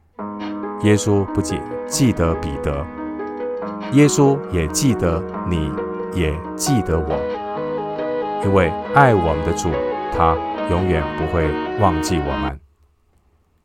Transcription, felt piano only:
0.19 G#2
0.41 D#4
0.63 G#4
0.84 B4
1.28 D#4
1.49 G#4
1.71 B4
1.92 D#3
2.13 D#4
2.34 G#4
2.55 B4
2.98 D#4
3.19 G#4
3.40 B4
3.62 G#2
3.83 D#4
4.05 F#4
4.26 A#4
4.69 D#4
4.90 F#4
5.12 A#4
5.34 G#2
5.55 D#4
5.77 F#4 A#4
5.99 A#4
6.44 D#4
6.66 F#4 F#5
6.89 A#4
7.10 G#2 D#5
7.55 D#3
7.98 D#4 G#4 B4 D#5
8.41 D#4
8.85 G#2 B4
9.28 D#3
9.72 D#4 G#4 B4 C#5
10.15 D#5
10.58 G#2 D#5
11.01 D#3
11.44 D#4 F#4 A#4
11.86 D#4
12.30 G#2

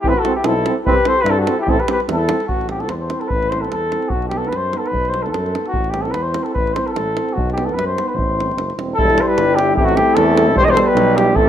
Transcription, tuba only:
0.04 A1
0.44 B1
0.86 C2
1.24 G2
1.66 A1
2.08 E2
2.48 A1
2.89 E2
3.32 A1
3.73 E2
4.12 B1
4.52 F#2
4.92 B1
5.33 F#2
5.73 A1
6.15 E2
6.55 A1
6.95 A1
7.36 B1
7.74 F#2
8.14 A1
8.55 F#1
8.76 E1
8.97 E1
9.37 G1
9.78 A1
10.16 E2
10.55 E1
10.95 B1
11.34 A1

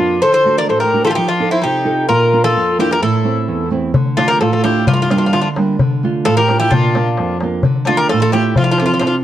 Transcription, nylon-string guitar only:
Already playing: F2
0.00 A#3 D4 F4
0.23 D3
0.45 A3 D4 F#4
0.69 A2
0.93 A3 D4 F#4
1.17 F3
1.40 D#4 F4 A4
1.64 C3
1.85 D#4 F4 A4
2.09 A#2
2.33 A#3 D4 F4
2.56 F2
2.79 A#3 D4 F4
3.02 A2
3.24 A3 C4 E4
3.48 E2
3.70 A3 C4 E4
3.94 D3
4.17 A3 D4 F4
4.41 A2
4.64 A3 D4 F4
4.88 G2
5.10 G3 A#3 D4
5.34 D3
5.57 G3 A#3 D4
5.80 D3
6.03 A3 D4 F4
6.27 A2
6.49 A3 D4 F4
6.73 A#2
6.95 A#3 D4 F4
7.19 F2
7.42 A#3 D4 F4
7.64 D3
7.88 A3 D4 F4
8.13 A2
8.34 A3 D4 F4
8.58 F3
8.81 C4 F4 A4
9.02 C3

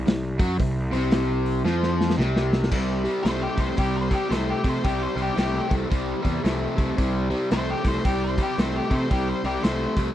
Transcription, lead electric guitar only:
3.24 C5
3.42 G4
3.60 C5
3.78 G4
3.96 C5
4.12 G4
4.31 C5
4.50 G4
4.69 C5
4.84 G4
5.03 C5
5.22 G4
5.39 G4
7.53 C5
7.70 G4
7.88 C5
8.05 G4
8.24 C5
8.43 G4
8.60 C5
8.76 G4
8.94 C5
9.11 G4
9.29 C5
9.46 G4
9.63 C5

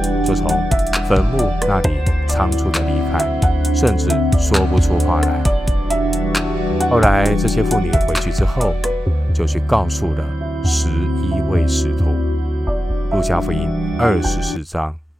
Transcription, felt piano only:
0.49 F#5
0.71 E5
1.39 D5
1.62 B4
1.85 C5
2.29 D5
3.19 E5
3.43 F#5
4.10 E5
4.33 D5
5.45 D5
5.90 E5
6.80 F#5
7.03 G5
7.71 F#5
7.93 E5
8.60 D5
8.84 B4
9.07 C5
9.51 D5
10.41 E5
10.65 F#5
11.31 E5
11.55 D5
12.67 D5
13.12 E5
14.02 F#5
14.24 G5

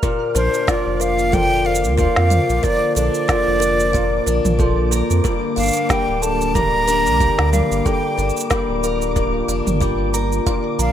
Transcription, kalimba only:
0.03 A#4
0.35 A#4
0.67 F5
1.00 A#4
1.32 A4
1.65 A#4
1.97 A#4
2.30 F5
2.63 A#4
2.95 A4
3.28 A#4
3.60 A#4
3.93 F5
4.26 A#4
4.59 A4
4.91 A#4
5.24 A#4
5.56 F5
5.89 A#4
6.22 A4
6.55 A#4
6.88 A#4
7.20 F5
7.53 A#4
7.86 A4
8.18 A#4
8.50 A#4
8.84 F5
9.16 A#4
9.48 F5
9.81 D5
10.14 A#5
10.46 F5
10.79 A#5

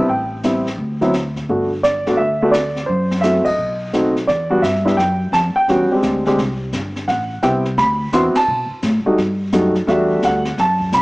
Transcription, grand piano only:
Already playing: A5
0.09 G5
0.44 G3 B3 C4 E4
1.01 F#3 B3 C4 E4
1.49 A3 B3 D4 F#4
1.83 D5
2.07 A3 B3 D4 F#4
2.17 E5
2.42 A3 B3 D4 F#4
2.51 D5
2.86 C5
3.21 A3 C4 E4 F#4 E5
3.45 D#5
3.93 A3 C4 D#4 F#4
4.27 D5
4.50 G3 B3 D4 F#4
4.62 E5
4.85 G3 B3 D4 E4
4.97 G5
5.33 A5
5.56 G5
5.69 G3 B3 C#4 F#4
5.91 G#3 C4 D4 G4
6.26 G#3 C4 D4 G4
7.08 F#5
7.42 B3 C4 E4 G4 G5
7.78 B5
8.13 B3 C4 E4 F#4 C6
8.36 A5
9.06 G3 A3 D#4 F#4
9.53 G3 A3 D#4 F#4
9.87 G3 A3 D4 F#4 E5
10.25 F#5
10.60 A5
10.94 B5

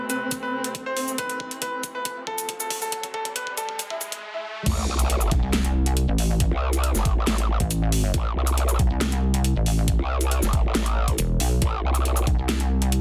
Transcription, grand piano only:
0.10 B4
0.43 B4
0.86 C5
1.18 B4
1.62 B4
1.95 B4
2.27 A4
2.60 A4
2.82 A4
3.14 A4
3.36 B4
3.57 A4
3.90 E4
4.34 E4

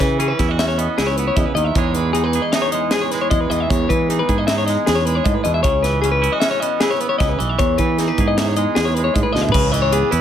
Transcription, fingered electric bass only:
0.00 C#3
0.40 E2
0.98 C#2
1.37 E2
1.55 D#2
1.75 E2
3.31 E2
3.50 E2
3.70 E2
3.90 E3
4.29 G#2
4.88 E2
5.26 G#2
5.46 E2
5.64 C#2
7.20 C#2
7.40 B1
7.60 E2
7.79 E3
8.18 G#2
8.77 E2
9.16 G#2
9.34 D2
9.55 C#2
10.12 E2

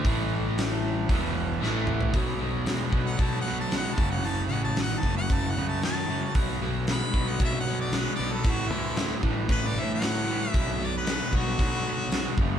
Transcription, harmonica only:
3.06 F#5
3.22 A5
3.41 F#5
3.60 A5
3.77 F#5
3.94 A5
4.11 F#5
4.26 A5
4.48 F#5
4.64 A5
4.83 F#5
4.99 A5
5.17 F#5
5.34 A5
5.50 F#5
5.69 A5
5.85 A5
6.91 B5
7.28 F#5
7.45 E5
7.60 F#5
7.81 D5
7.97 B4
8.15 D5
8.32 A4
8.50 F#4
8.68 E4
9.52 B4
9.67 D5
9.80 E5
9.94 F#5
10.49 E5
10.71 E5
10.85 D5
10.97 B4
11.36 F#4

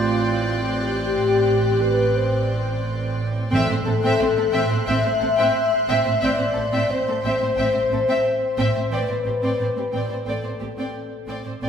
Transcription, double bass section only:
Already playing: A1
3.53 A1
3.87 A1
4.21 A1
4.54 A1
4.88 A1
5.22 A1
5.89 A1
6.24 A1
6.57 A1
6.91 A1
7.24 A1
7.58 A1
7.91 A1
8.58 A1
8.92 A1
9.26 A1
9.60 A1
9.94 A1
10.27 A1
10.61 A1
11.27 A1
11.61 A1

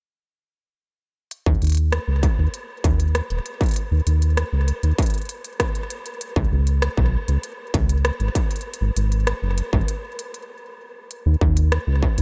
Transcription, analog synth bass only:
1.46 D#2
1.62 D#2
2.08 C#2
2.38 D#2
2.84 D#2
3.30 D#1
3.91 D#2
4.07 D#2
4.53 C#2
4.83 D#2
6.36 C#2
6.52 C#2
6.97 B1
7.28 C#2
7.74 C#2
8.20 G#1
8.81 G#1
8.96 G#1
9.42 F#1
9.73 G#1
11.26 D#2
11.41 D#2
11.87 C#2
12.18 D#2

